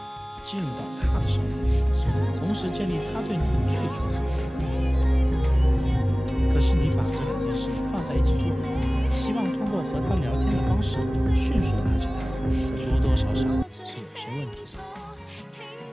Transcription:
0.57 D#3 G#3 C4 F4 G#4 C5, cabasa
0.73 cabasa
1.03 C2, cabasa
1.16 G1, cabasa
1.33 cabasa
1.62 C2, cabasa
1.76 cabasa
1.92 cabasa
2.06 G1
2.22 cabasa
2.35 cabasa
2.52 cabasa
2.81 cabasa
2.95 cabasa
3.11 cabasa
3.40 C2, cabasa
3.54 G1, cabasa
3.70 cabasa
3.99 C2, cabasa
4.13 cabasa
4.29 cabasa
4.59 C2, cabasa
4.73 cabasa
4.89 cabasa
5.18 cabasa
5.32 C2 A#3 G4 A#4, cabasa
5.48 cabasa
5.78 C2, cabasa
5.91 G1, cabasa
6.08 cabasa
6.37 C2, cabasa
6.51 cabasa
6.67 cabasa
6.80 G1
6.97 cabasa
7.11 cabasa
7.27 cabasa
7.56 cabasa
7.70 cabasa
7.86 cabasa
8.15 C2, cabasa
8.29 G1, cabasa
8.45 cabasa
8.75 C2, cabasa
8.89 cabasa
9.05 cabasa
9.34 cabasa
9.48 cabasa
9.64 cabasa
9.94 C2, cabasa
10.05 C3 G#3, kick, cabasa
10.09 G4
10.24 cabasa
10.53 C2, cabasa
10.67 G1, kick, cabasa
10.83 cabasa
10.94 C3 G#3 G4
11.12 C2, cabasa
11.26 kick, cabasa
11.42 cabasa
11.56 G1
11.72 cabasa
11.85 kick, cabasa
12.02 cabasa
12.32 cabasa
12.43 C3 G#3, kick, cabasa
12.47 G4
12.61 cabasa
12.91 C2, cabasa
13.04 G1, kick, cabasa
13.20 cabasa
13.32 C3 G#3 G4
13.50 C2, cabasa

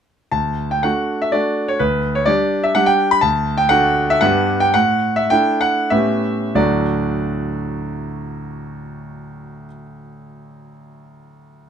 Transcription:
0.32 D2 A5
0.71 G5
0.83 A3 D4 F#4 F#5
1.22 E5
1.32 A3 D4 F#4 D5
1.68 C#5
1.79 D2 B4
2.15 C#5
2.25 G3 D4 G4 D5
2.64 E5
2.75 G3 D4 G4 F#5
2.86 G5
3.11 B5
3.21 D2 A5
3.58 G5
3.69 A3 D4 F#4 F#5
4.10 E5
4.21 G2 B3 D4 G4 F#5
4.60 G5
4.74 A2 F#5
5.16 E5
5.30 A3 D4 E4 G5
5.61 F#5
5.90 A2 B3 C#4 G4 E5
6.55 D2 A2 F#3 A3 D4 F#4 D5

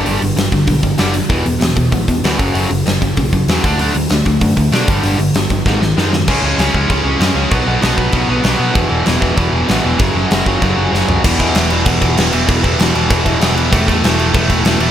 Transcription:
0.05 G1 G2 D3 G3, open hi-hat
0.21 G1 G2 D3, open hi-hat
0.36 G1 G2 D3, snare, open hi-hat
0.52 G1 G2 D3, kick, open hi-hat
0.67 B1 G2 D3, kick, open hi-hat
0.83 G1 G2 D3, kick, open hi-hat
0.98 F#1 G2 D3 G3, snare, open hi-hat
1.14 G2 D3, open hi-hat
1.29 E1 E2 B2 E3, kick, open hi-hat
1.45 E1 E2 B2, open hi-hat
1.60 E1 E2 B2, snare, open hi-hat
1.76 E1 E2 B2, kick, open hi-hat
1.92 A1 E2 B2, kick, open hi-hat
2.08 E1 E2 B2, kick, open hi-hat
2.24 D2 E2 B2 E3, snare, open hi-hat
2.39 F#1 F#2 C#3 F#3, kick, open hi-hat
2.54 F#1 F#2 C#3 F#3, open hi-hat
2.70 F#1 F#2 C#3, open hi-hat
2.86 F#1 F#2 C#3, snare, open hi-hat
3.01 F#1 F#2 C#3, kick, open hi-hat
3.17 B1 F#2 C#3, kick, open hi-hat
3.33 F#1 F#2 C#3, kick, open hi-hat
3.47 E2 F#2 C#3 F#3, snare, open hi-hat
3.64 D2 D3 A3 D4, kick, open hi-hat
3.78 D2 D3 A3 D4, open hi-hat
3.95 D2 D3 A3, open hi-hat
4.09 D2 D3 A3, snare, open hi-hat
4.26 D2 D3 A3, kick, open hi-hat
4.41 F#2 D3 A3, kick, open hi-hat
4.57 D2 D3 A3, kick, open hi-hat
4.72 B2 D3 A3 D4, snare, open hi-hat
4.88 G1 G2 D3 G3, kick, open hi-hat
5.03 G1 G2 D3 G3, open hi-hat
5.18 G1 G2 D3, open hi-hat
5.34 G1 G2 D3, snare, open hi-hat
5.50 G1 G2 D3, kick, open hi-hat
5.66 G#1 G#2 D#3 G#3, kick, snare
5.81 G#1 G#2 D#3, snare
5.97 F#2 G#2 D#3 G#3, snare
6.13 G#2 D#3, snare
6.28 C#2 C#3 G#3 C#4, kick, crash
6.43 C#2 C#3 G#3 C#4
6.58 C#2 C#3 G#3 C#4, snare, crash
6.74 C#2 C#3 G#3 C#4, kick
6.89 C#2 C#3 G#3 C#4, kick, crash
7.04 C#2 C#3 G#3 C#4
7.19 F#2 C#3 G#3 C#4, snare, crash
7.35 C#2 C#3 G#3 C#4
7.50 B1 B2 F#3 B3, kick, crash
7.67 B1 B2 F#3 B3
7.82 B1 B2 F#3 B3, snare, crash
7.97 B1 B2 F#3 B3, kick
8.12 B1 B2 F#3 B3, kick, crash
8.29 B1 B2 F#3 B3
8.43 B1 B2 F#3 B3, snare, crash
8.59 B2 F#3 B3
8.74 E1 E2 B2 E3, kick, crash
8.90 E1 E2 B2 E3
9.06 E1 E2 B2 E3, snare, crash
9.21 E1 E2 B2 E3, kick
9.37 E1 E2 B2 E3, kick, crash
9.53 E1 E2 B2 E3
9.68 A1 E2 B2 E3, snare, crash
9.84 E1 E2 B2 E3
9.99 F#1 F#2 C#3 F#3, kick, crash
10.15 F#1 F#2 C#3 F#3
10.31 F#1 F#2 C#3 F#3, snare, crash
10.46 F#1 F#2 C#3 F#3, kick
10.62 F#1 F#2 C#3 F#3, kick, crash
10.77 F#1 F#2 C#3 F#3
10.92 F#1 F#2 C#3 F#3, snare
11.07 F#2 C#3 F#3, floor tom
11.24 E1 E2 B2 E3, kick, crash
11.39 E2 B2 E3, kick, crash
11.55 E1 E2 B2 E3, snare, crash
11.70 E2 B2 E3, crash
11.85 E1 E2 B2 E3, kick, crash
12.02 E1 E2 B2 E3, kick, crash
12.17 E1 E2 B2 E3, snare, crash
12.33 E1 E2 B2 E3, crash
12.47 E1 E2 B2 E3, kick, crash
12.64 E1 E2 B2 E3, kick, crash
12.79 E1 E2 B2 E3, snare, crash
12.94 E1 E2 B2 E3, crash
13.10 E1 E2 B2 E3, kick, crash
13.25 E1 E2 B2 E3, kick, crash
13.40 E1 E2 B2 E3, snare, crash
13.56 E1 E2 B2 E3, crash
13.72 E1 A2 E3 A3, kick, crash
13.88 E2 A2 E3 A3, kick, crash
14.02 E1 A2 E3 A3, snare, crash
14.19 A2 E3 A3, crash
14.34 E1 A2 E3 A3, kick, crash
14.50 E1 A2 E3 A3, kick, crash
14.63 E1 A2 E3 A3, snare, crash
14.79 E1 A2 E3 A3, crash

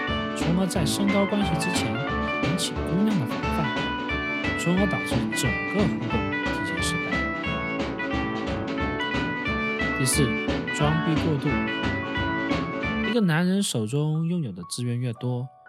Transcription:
0.07 F#2 D3 A3 D4 F#4 A4 D5, kick, snare
0.19 snare
0.28 D4 F#4 A4, muted upright bass stroke, snare
0.40 D2 D3 A3 B3 D4 F#4 A4, snare, hi-hat pedal
0.62 D3 B3 D4 F#4 A4, snare
0.75 A2 E3 G3 C#4 G4 A4, kick, snare
0.86 snare
0.96 G3 C#4 G4 A4, muted upright bass stroke, snare
1.07 G2 A2 F#3 G3 C#4 G4 C6, snare, hi-hat pedal
1.11 A4
1.29 A2 F#3 C#4 G4 A4 A5, muted upright bass stroke, snare
1.33 G3
1.41 E2 A2 E3 G3 C#4 G4 A4 G5, kick, snare
1.53 snare
1.62 C#4 G4 A4 A5, snare
1.66 G3
1.74 F#2 A2 F#3 G3 C#4 G4 A4 G5, snare, hi-hat pedal
1.95 A2 F#3 C#4 G4 A4 F5, muted upright bass stroke, snare
1.99 G3
2.07 D2 D3 A3 D4 F#4 A4 D5, kick, snare
2.21 snare
2.28 A4 D5, muted upright bass stroke
2.32 D4 F#4, snare
2.42 E2 D3 A3 B3 D4 F#4 A4, snare, hi-hat pedal
2.63 D3 B3 D4 F#4 A4, muted upright bass stroke, snare
2.75 D2 D3 A3 D4 F#4 A4, kick, snare
2.87 snare
2.97 D4 F#4 A4, muted upright bass stroke, snare
3.09 F#2 D3 A3 B3 D4 F#4 A4, snare, hi-hat pedal
3.30 D3 B3 D4 F#4 A4, muted upright bass stroke, snare
3.43 D2 D3 A3 D4 F#4 A4, kick, snare, crash
3.64 D4 F#4 A4 B4, snare
3.76 C#2 D3 A3 B3 D4 F#4 A4 B4, kick, snare, hi-hat pedal
3.98 D3 B3 D4 F#4 A4, muted upright bass stroke, snare
4.09 D2 D3 A3 D4 F#4 A4 D5, kick, snare
4.31 D4 F#4 A4, muted upright bass stroke, snare
4.38 snare
4.43 F#2 D3 A3 B3 D4 F#4 A4 E5, kick, snare, hi-hat pedal
4.65 D3 B3 D4 F#4 A4, snare
4.72 snare
4.77 G2 D3 G3 D4 G4 B4 D5, kick, snare
4.99 D4 G4 B4, muted upright bass stroke, snare
5.11 G2 A2 E3 G3 D4 G4 B4, kick, snare, hi-hat pedal
5.32 G2 E3 D4 G4 B4, muted upright bass stroke, snare
5.44 G2 B2 D3 G3 D4 G4 B4, kick, snare
5.65 D4 G4 B4, muted upright bass stroke, snare
5.72 snare
5.77 G2 A2 E3 G3 D4 G4 B4, kick, snare, hi-hat pedal
5.98 G2 E3 D4 G4 B4, muted upright bass stroke, snare
6.07 A4, snare
6.12 G2 D3 G3 D4 G4 B4, kick, snare
6.32 D4 G4 B4, snare
6.43 D2 G2 E3 G3 D4 G4 B4, kick, snare, hi-hat pedal
6.65 G2 E3 D4 G4 B4, snare
6.73 snare
6.77 E2 G2 D3 G3 D4 G4 B4 D5, kick, snare
7.00 D4 G4 B4, snare
7.06 snare
7.11 D2 G2 E3 G3 D4 G4 B4 E5, kick, snare, hi-hat pedal
7.33 G2 E3 D4 G4 B4, snare
7.40 C#5, snare
7.45 C#2 A2 E3 G3 C#4 G4 A4, kick, snare
7.67 G3 C#4 G4 A4, muted upright bass stroke, snare
7.79 B1 A2 F#3 G3 C#4 G4 A4, kick, snare, hi-hat pedal
7.99 A2 F#3 G3 C#4 G4 A4 B4, muted upright bass stroke, snare
8.11 A2 E3 G3 C#4 G4 A4, kick, snare
8.35 G3 C#4 G4 A4, snare
8.46 G1 A2 F#3 G3 C#4 G4 A4, kick, snare, hi-hat pedal
8.67 A2 F#3 C#4 G4 A4, muted upright bass stroke, snare
8.71 G3
8.78 F#1 D3 A3 D4 A4, kick, snare
8.82 F#4 A4
9.00 F#4 A4 B4, snare
9.11 A1 D3 A3 B3 D4 F#4 A4 B4, kick, snare, hi-hat pedal
9.34 D3 B3 D4 F#4 A4, snare
9.41 D3, snare
9.45 B1 D3 A3 D4 F#4 A4 D5, kick, snare
9.67 D4 F#4 A4, muted upright bass stroke, snare
9.75 snare
9.79 C#2 D3 A3 B3 D4 F#4 A4 E5, kick, snare, hi-hat pedal
10.00 D3 B3 D4 F#4 A4, snare
10.08 snare
10.13 D2 D3 A3 D4 F#4 A4 D5, kick, snare
10.35 D4 F#4 A4, muted upright bass stroke, snare
10.47 E2 D3 A3 B3 D4 F#4 A4, kick, snare, hi-hat pedal
10.68 D3 B3 D4 F#4 A4 B4, muted upright bass stroke, snare
10.76 F#4, snare
10.80 F#2 D3 A3 D4 F#4 A4, kick, snare
11.02 D4 F#4 A4, muted upright bass stroke, snare
11.10 snare
11.15 G2 D3 A3 B3 D4 F#4 A4, kick, snare, hi-hat pedal
11.21 E4
11.35 D3 B3 D4 F#4 A4, snare
11.43 A4, snare
11.48 A2 E3 G3 C#4 G4 A4, kick, snare
11.68 C#4 G4 A4 B4, muted upright bass stroke
11.72 G3, snare
11.81 G2 A2 F#3 G3 C#4 G4 A4, kick, snare, hi-hat pedal
12.03 A2 F#3 G3 C#4 G4 A4, muted upright bass stroke, snare
12.11 A2 E3 B4, snare
12.16 F#2 A2 E3 G3 C#4 G4 A4, kick, snare
12.36 G3 C#4 G4 A4, muted upright bass stroke, snare
12.45 snare
12.49 E2 A2 F#3 G3 G4 A4 C#5, kick, snare, hi-hat pedal
12.71 A2 F#3 G3 C#4 G4 A4, muted upright bass stroke, snare
12.79 D3 D5, snare
12.84 D2 D3 A3 D4 F#4 A4, kick, snare
13.04 D4 F#4 A4 B4, snare

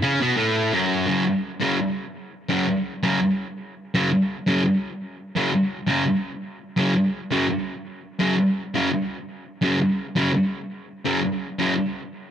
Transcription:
0.02 C#3 C#4
0.20 B2 B3
0.37 A2 A3
0.72 F#2 F#3
1.07 F#2 C#3 F#3
1.60 F#2 C#3 F#3
2.49 F#2 C#3 F#3
3.03 F#2 C#3 F#3
3.95 F#2 C#3 F#3
4.47 F#2 C#3 F#3
5.36 F#2 C#3 F#3
5.87 F#2 C#3 F#3
6.77 F#2 C#3 F#3
7.31 F#2 C#3 F#3
8.19 F#2 C#3 F#3
8.75 F#2 C#3 F#3
9.62 F#2 C#3 F#3
10.16 F#2 C#3 F#3
11.05 F#2 C#3 F#3
11.59 F#2 C#3 F#3

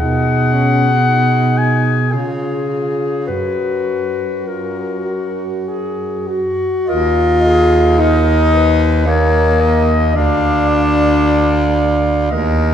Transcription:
0.00 B2 D#4 G#4 F#5
0.53 C#4
1.05 D#4
1.58 G#5
2.12 C#3 F4 G#4
2.71 F4
3.27 F#2 F#4 B4
4.46 F4 A#4
5.06 F#4
5.68 G#4
6.27 F#4
6.86 D#2 F4 A#4 D#5
7.42 G#4 D#5
7.98 D#4 A#4 D#5
8.55 B4
9.06 A#3 C#5 D#5
9.60 D#5
10.13 D2 D4 D5 F5
10.70 F5
12.30 D#2 A#4 D#5

